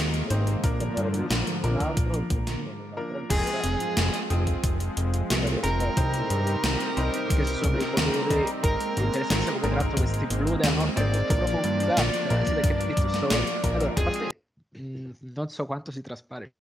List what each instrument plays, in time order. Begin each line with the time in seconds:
Already playing: analog synth bass D#2, analog synth pad C3 G#3 A#3, grand piano G#3 C4 D#4 A#4
0.14 clean electric guitar G#3, closed hi-hat
0.30 analog synth bass G#1, grand piano G#3 C4 D#4 C5, clean electric guitar A#3, closed hi-hat
0.47 clean electric guitar D#3, closed hi-hat
0.64 analog synth bass A#1, clean electric guitar D3, analog synth pad D3 F3, grand piano F3 A#3 D4 A#4, kick, closed hi-hat
0.80 clean electric guitar F3, closed hi-hat
0.97 analog synth bass G2, clean electric guitar A#3, closed hi-hat
1.14 clean electric guitar D3, closed hi-hat
1.30 analog synth bass A#1, clean electric guitar D3, snare, closed hi-hat
1.47 clean electric guitar F3, closed hi-hat
1.63 analog synth bass A#1, grand piano F3 A#3 D4 A#4, clean electric guitar A#3, closed hi-hat
1.80 clean electric guitar D3, kick, closed hi-hat
1.97 analog synth bass A#1, clean electric guitar D3, kick, closed hi-hat
2.13 clean electric guitar F3, closed hi-hat
2.30 analog synth bass A#1, clean electric guitar A#3, kick, closed hi-hat
2.47 clean electric guitar D3, snare, closed hi-hat
2.97 grand piano F3 A#3 D4 A#4
3.30 analog synth bass F1, analog synth pad F3 G#3 C4, clean electric guitar F3, grand piano F3 G#3 C4 G#4, lead electric guitar G#4, synth bell G#4, kick, closed hi-hat, crash
3.47 clean electric guitar G#3, closed hi-hat
3.64 analog synth bass F1, clean electric guitar C4, closed hi-hat
3.80 clean electric guitar F4, closed hi-hat
3.97 analog synth bass F1, clean electric guitar F3, snare, closed hi-hat
4.14 clean electric guitar G#3, closed hi-hat
4.30 analog synth bass F1, grand piano F3 G#3 C4 G#4, clean electric guitar C4, closed hi-hat
4.47 clean electric guitar F4, kick, closed hi-hat
4.64 analog synth bass F1, clean electric guitar F3, kick, closed hi-hat
4.80 clean electric guitar G#3, closed hi-hat
4.97 analog synth bass F1, clean electric guitar C4, closed hi-hat
5.14 clean electric guitar F4, closed hi-hat
5.30 analog synth bass C2, clean electric guitar F3, snare, closed hi-hat
5.47 clean electric guitar G#3, closed hi-hat
5.64 analog synth bass F1, grand piano F3 G#3 C4 A#4, clean electric guitar C4, lead electric guitar A#4, synth bell A#4, closed hi-hat
5.80 clean electric guitar F4, closed hi-hat
5.97 analog synth bass C2, analog synth pad C3 D#4 G4, clean electric guitar D#3, grand piano G3 C4 D#4 C5, kick, closed hi-hat
6.14 clean electric guitar G3, closed hi-hat
6.30 analog synth bass G2, clean electric guitar C4, closed hi-hat
6.47 clean electric guitar D#4, closed hi-hat
6.64 analog synth bass C2, clean electric guitar D#3, snare, closed hi-hat
6.80 clean electric guitar G3, closed hi-hat
6.97 analog synth bass C2, grand piano G3 C4 D#4 C5, clean electric guitar C4, closed hi-hat
7.14 clean electric guitar D#4, closed hi-hat
7.30 analog synth bass C2, clean electric guitar D#3, kick, closed hi-hat
7.47 clean electric guitar G3, closed hi-hat
7.64 analog synth bass C2, clean electric guitar C4, kick, closed hi-hat
7.80 clean electric guitar D#4, snare, closed hi-hat
7.97 analog synth bass D#2, clean electric guitar D#3, snare, closed hi-hat
8.14 clean electric guitar G3, closed hi-hat
8.30 analog synth bass D#2, grand piano G3 C4 D#4 D5, clean electric guitar C4, kick, closed hi-hat
8.47 clean electric guitar D#4, closed hi-hat
8.63 analog synth bass G#1, clean electric guitar D#3, analog synth pad G#3 A#3, grand piano G#3 C4 D#4 A#4, synth bell A#4, lead electric guitar A#4, kick, closed hi-hat
8.80 clean electric guitar G#3, closed hi-hat
8.97 analog synth bass G#1, clean electric guitar A#3, closed hi-hat
9.14 clean electric guitar C4, closed hi-hat
9.30 analog synth bass G#1, clean electric guitar D#3, snare, closed hi-hat
9.47 clean electric guitar G#3, closed hi-hat
9.63 analog synth bass G#1, grand piano G#3 C4 D#4 A#4, clean electric guitar A#3, closed hi-hat
9.80 clean electric guitar C4, kick, closed hi-hat
9.97 analog synth bass G#1, clean electric guitar D#3, kick, closed hi-hat
10.14 clean electric guitar G#3, closed hi-hat
10.30 analog synth bass G#1, clean electric guitar A#3, closed hi-hat
10.47 clean electric guitar C4, closed hi-hat
10.64 analog synth bass D#2, clean electric guitar D#3, snare, closed hi-hat
10.80 clean electric guitar G#3, closed hi-hat
10.97 analog synth bass G#1, grand piano G#3 C4 D#4 C5, clean electric guitar A#3, lead electric guitar D5, synth bell D5, closed hi-hat
11.14 clean electric guitar C4, closed hi-hat
11.30 analog synth bass A#1, clean electric guitar D3, analog synth pad F3 D4, grand piano F3 A#3 D4 A#4, kick, closed hi-hat
11.47 clean electric guitar F3, closed hi-hat
11.64 analog synth bass G2, clean electric guitar A#3, closed hi-hat
11.80 clean electric guitar D4, closed hi-hat
11.97 analog synth bass A#1, clean electric guitar D3, snare, closed hi-hat
12.14 clean electric guitar F3, closed hi-hat
12.30 analog synth bass A#1, grand piano F3 A#3 D4 A#4, clean electric guitar A#3, closed hi-hat
12.47 clean electric guitar D4, kick, closed hi-hat
12.64 analog synth bass G2, clean electric guitar D3, kick, closed hi-hat
12.80 clean electric guitar F3, closed hi-hat
12.97 analog synth bass G2, clean electric guitar D4, kick, closed hi-hat
13.14 clean electric guitar D4, snare, closed hi-hat
13.30 analog synth bass A#1, clean electric guitar A#3, snare, closed hi-hat
13.47 clean electric guitar A#3, closed hi-hat
13.64 analog synth bass A#1, grand piano F3 A#3 D4 A#4, clean electric guitar F3, kick, closed hi-hat
13.80 clean electric guitar F4, closed hi-hat
13.97 analog synth bass F1, grand piano F3 G#3 C4 G#4, clean electric guitar F3, analog synth pad G#3 C4 F4, lead electric guitar G#4, synth bell G#4, kick, closed hi-hat
14.14 clean electric guitar G#3, closed hi-hat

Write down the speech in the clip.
eh, Mister No Revolution in un altro, il confine in un altro ancora e nero ovviamente deve avere i propri colori. Quindi che sono blu. i colori interessantissimi come tra l'altro questi blu della notte molto profonda. Tra... Sì, perché detto sto... Allora, a parte mh, mm, non so quanto si traspare